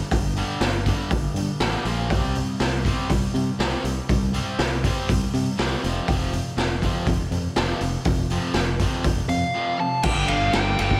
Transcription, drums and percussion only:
0.11 kick, open hi-hat
0.36 open hi-hat
0.61 snare, open hi-hat
0.86 kick, open hi-hat
1.11 kick, open hi-hat
1.36 open hi-hat
1.60 snare, open hi-hat
1.85 open hi-hat
2.10 kick, open hi-hat
2.35 open hi-hat
2.60 snare, open hi-hat
2.85 kick, open hi-hat
3.10 kick, open hi-hat
3.35 open hi-hat
3.60 snare, open hi-hat
3.85 open hi-hat
4.09 kick, open hi-hat
4.34 open hi-hat
4.59 snare, open hi-hat
4.84 kick, open hi-hat
5.09 kick, open hi-hat
5.34 open hi-hat
5.59 snare, open hi-hat
5.84 open hi-hat
6.08 kick, open hi-hat
6.33 open hi-hat
6.58 snare, open hi-hat
6.82 kick, open hi-hat
7.07 kick, open hi-hat
7.32 open hi-hat
7.56 snare, open hi-hat
7.81 open hi-hat
8.05 kick, open hi-hat
8.30 open hi-hat
8.54 snare, open hi-hat
8.79 kick, open hi-hat
9.04 kick, open hi-hat
9.29 open hi-hat
10.03 kick, crash
10.28 ride
10.53 snare, ride
10.79 ride
10.91 kick

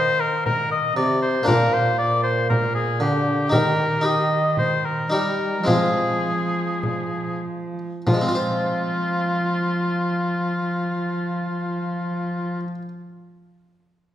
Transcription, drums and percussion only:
0.46 frame drum
1.48 frame drum
2.50 frame drum
3.52 frame drum
4.57 frame drum
5.67 frame drum
6.83 frame drum
8.07 frame drum

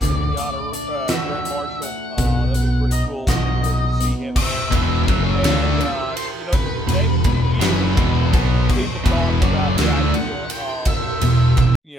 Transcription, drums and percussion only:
0.01 kick, closed hi-hat
0.37 closed hi-hat
0.73 closed hi-hat
1.08 snare, closed hi-hat
1.45 closed hi-hat
1.82 closed hi-hat
2.18 kick, closed hi-hat
2.54 closed hi-hat
2.91 closed hi-hat
3.27 kick, snare, closed hi-hat
3.64 closed hi-hat
4.00 closed hi-hat
4.36 kick, crash
4.72 kick, ride
5.08 kick, ride
5.44 snare, ride
5.81 ride
6.17 ride
6.52 kick, ride
6.89 ride
7.24 kick, ride
7.61 snare, ride
7.97 kick, ride
8.33 kick, ride
8.69 kick, crash
9.06 kick, ride
9.42 kick, ride
9.78 snare, ride
10.14 ride
10.50 ride
10.85 kick, ride
11.21 ride
11.57 kick, ride

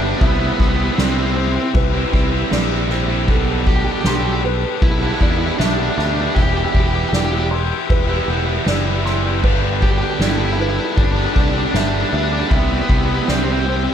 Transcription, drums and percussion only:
0.21 kick, ride
0.60 kick, ride
0.98 snare, ride
1.36 ride
1.74 kick, ride
2.13 kick, ride
2.51 snare, ride
2.90 snare, ride
3.27 kick, ride
3.66 kick, ride
4.04 snare, ride
4.42 ride
4.81 kick, ride
5.21 kick, ride
5.60 snare, ride
5.99 snare, ride
6.36 kick, ride
6.75 kick, ride
7.13 snare, ride
7.52 ride
7.90 kick, ride
8.29 ride
8.66 snare, ride
9.06 snare, ride
9.44 kick, crash
9.82 kick, ride
10.20 snare, ride
10.59 ride
10.98 kick, ride
11.36 kick, ride
11.74 snare, ride
12.12 ride
12.51 kick, ride
12.89 kick, ride
13.28 snare, ride
13.67 ride

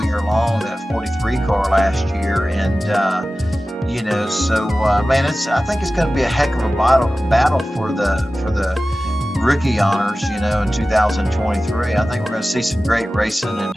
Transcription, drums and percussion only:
0.03 kick, shaker
0.18 shaker
0.31 high conga, low conga
0.47 mid tom, shaker
0.61 cross-stick, shaker
0.77 shaker
0.90 kick
1.06 shaker
1.20 mid tom, shaker
1.35 low conga, shaker
1.49 kick
1.64 shaker
1.78 cross-stick, shaker
1.93 mid tom, shaker
2.07 kick
2.23 shaker
2.36 kick, shaker
2.52 cross-stick, shaker
2.65 mid tom, high conga, low conga
2.81 shaker
2.94 cross-stick, shaker
3.10 shaker
3.23 high conga
3.39 mid tom, shaker
3.53 kick, shaker
3.68 shaker
3.82 kick
3.98 shaker
4.11 cross-stick, mid tom, shaker
4.27 shaker
4.56 shaker
4.69 kick, shaker
4.85 mid tom, shaker
4.98 high conga, low conga
5.14 shaker
5.28 cross-stick, shaker
5.44 shaker
5.57 kick, mid tom
5.72 shaker
5.86 shaker
6.00 low conga, shaker
6.15 kick
6.30 mid tom, shaker
6.43 cross-stick, shaker
6.59 shaker
6.73 kick
6.88 shaker
7.02 kick, mid tom, shaker
7.17 cross-stick, shaker
7.31 high conga, low conga
7.46 shaker
7.60 cross-stick, shaker
7.75 mid tom, shaker
7.89 high conga
8.05 shaker
8.18 kick, shaker
8.34 shaker
8.47 kick, mid tom
8.63 shaker
8.76 cross-stick, shaker
8.92 kick, shaker
9.21 mid tom, shaker
9.35 kick, shaker
9.50 shaker
9.64 high conga, low conga
9.79 mid tom, shaker
9.92 cross-stick, shaker
10.08 shaker
10.23 kick
10.37 shaker
10.51 mid tom, shaker
10.67 low conga, shaker
10.81 kick
10.96 shaker
11.09 cross-stick, shaker
11.25 mid tom, shaker
11.39 kick
11.54 shaker
11.68 kick, shaker
11.83 cross-stick, shaker
11.97 mid tom, high conga, low conga
12.13 shaker
12.26 cross-stick, shaker
12.42 shaker
12.57 high conga
12.71 mid tom, shaker
12.85 kick, shaker
13.00 shaker
13.14 kick
13.30 shaker
13.43 cross-stick, mid tom, shaker
13.59 shaker

